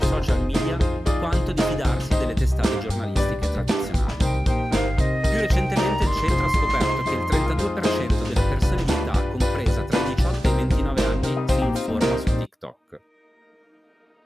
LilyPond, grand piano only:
<<
  \new Staff \with { instrumentName = "Grand piano" } { \time 4/4 \key c \minor \tempo 4 = 115 << { r1 | r8. <g' ees''>8 f''16 <bes' g''>16 <g' ees''>8 r4 f''16 <b' g''>16 <d'' b''>16~ | <d'' b''>16 r2. r8. | r1 |
r1 | r2. bes''8 d''8 | } \\ { <ees' f' aes' c''>8 <ees' f' aes' c''>8 <ees' f' aes' c''>8 <ees' f' aes' c''>8 <ees' f' aes' d''>8 <ees' f' aes' c''>8 <ees' f' aes' ees''>8 <ees' f' aes' c''>8 | <ees' g' c'' ees''>8 r4. <d' g' b' d''>8 <d' g' b' d''>8 r4 | <ees' g' bes' c''>8 <ees' g' bes' c''>8 <ees' g' bes' c''>8 <ees' g' bes' c''>8 <ees' g' bes' ees''>8 <ees' g' bes' c''>8 <ees' g' bes' d''>8 <ees' g' bes' d''>8 | <ees' f' aes' c''>8 <ees' f' aes' d''>8 <ees' f' aes' c''>8 <ees' f' aes' c''>8 <ees' f' aes' bes'>8 <ees' f' aes' c''>8 <ees' f' aes' c''>8 <ees' f' aes' c''>8 |
<d' f' g' b'>8 <d' f' g' b'>8 <d' f' g' b'>8 <d' f' g' b'>8 <d' f' g' b'>8 <d' f' g' b'>8 <d' f' g' b'>8 <d' f' g' d''>8 | <c' ees' g' bes'>8 <c' ees' g' bes'>8 <c' ees' g' c''>8 <c' ees' g' bes'>8 <c' ees' g' c''>8 <c' ees' g' c''>8 <c' ees' g' bes'>8 <c' ees' g' c''>8 | } >> }
  \new Staff \with { instrumentName = "Grand piano" } { \clef bass \time 4/4 \key c \minor r1 | g,4. r8 g,4. r8 | c4. r2 r8 | r1 |
g,4. r2 r8 | c4. r2 r8 | }
>>